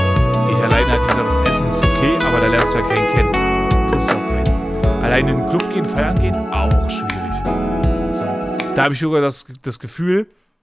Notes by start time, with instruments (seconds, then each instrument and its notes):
Already playing: sub bass F#2, nylon-string guitar B2 D#3 A3 C#4, tine electric piano F#3 B3 C#4 D#4 A4, ambient pad B4 A5 C#6 D#6, clean electric guitar C#5
0.16 sub bass B2, kick
0.34 nylon-string guitar A3, closed hi-hat
0.71 sub bass B1, nylon-string guitar C#4, clean electric guitar B4, kick, closed hi-hat
0.93 cross-stick
1.09 sub bass C#2, nylon-string guitar D#3 A3 C#4, clap, closed hi-hat
1.29 sub bass C#2
1.45 sub bass E1, tine electric piano E3 G#3 B3 D#4 G#4, nylon-string guitar E3, clean electric guitar D#5, ambient pad G#5, closed hi-hat
1.83 nylon-string guitar E3, clean electric guitar C#5, kick, closed hi-hat
2.20 sub bass E1, nylon-string guitar B3, clean electric guitar B4, closed hi-hat
2.59 nylon-string guitar B3 D#4 G#4, clap, closed hi-hat
2.90 clean electric guitar G4
2.96 sub bass F#1, clean electric guitar G#4, closed hi-hat
3.16 sub bass F#1, kick
3.32 sub bass F#1, nylon-string guitar F#2, tine electric piano F#3 A3 C#4 E4 A4, clean electric guitar F#4, ambient pad A4 F#5 C#6, closed hi-hat
3.71 sub bass A1, nylon-string guitar C#4, kick, closed hi-hat
3.93 cross-stick
4.09 nylon-string guitar E3 A3 C#4, clap, closed hi-hat
4.29 sub bass B1
4.46 sub bass E1, nylon-string guitar E3, kick, closed hi-hat
4.67 sub bass F1
4.82 sub bass F#1, tine electric piano F#3 A3 C#4 E4 G#4, nylon-string guitar F#3, ambient pad A3 F#5 G#5 E6, kick
5.21 nylon-string guitar E4
5.42 sub bass G#1
5.58 nylon-string guitar G#4, finger snap
5.96 sub bass G#1, nylon-string guitar A3
6.17 sub bass F#2, kick
6.33 sub bass C#2, nylon-string guitar A3
6.54 sub bass C#2
6.71 kick
7.09 sub bass F#1, finger snap
7.29 sub bass F#1
7.45 sub bass E1, nylon-string guitar E3, tine electric piano F#3 B3 D#4 E4 G#4, ambient pad F#4 F#5 E6
7.83 nylon-string guitar E3, kick
8.21 nylon-string guitar D#4
8.42 sub bass F#1
8.58 nylon-string guitar F#4, finger snap